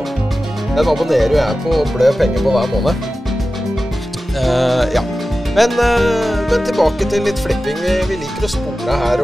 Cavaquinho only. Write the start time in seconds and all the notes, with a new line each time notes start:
0.03 muted cavaquinho stroke
0.16 G#4 C#5 F5
0.30 F4 G#4 C#5 F5
0.44 G#4 C#5 F5
0.56 F4 G#4 C#5 F5
0.83 F#4 A#4 C#5 F#5
0.95 A#4 C#5 F#5
1.09 muted cavaquinho stroke
1.20 A#4 C#5 F#5
1.47 A#4 C#5 F#5
1.59 F#4 A#4 C#5 F#5
1.72 A#4 C#5 F#5
1.86 E4 A#4 C5 E5
1.99 A#4 C5 E5
2.11 muted cavaquinho stroke
2.23 A#4 C5 E5
2.38 E4 A#4 C5 E5
2.50 A#4 C5 E5
2.62 E4 A#4 C5 E5
2.88 E4 A#4 C5 E5
3.02 A#4 C5 E5
3.13 muted cavaquinho stroke
3.26 A#4 C5 E5
3.53 A#4 C5 E5
3.64 E4 A#4 C5 E5
3.76 A#4 C5 E5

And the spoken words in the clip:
du. Den abonnerer jo jeg på og blør penger på hver måned. Eh, ja. Men, uh, men tilbake til litt flipping. Vi, vi liker å spore her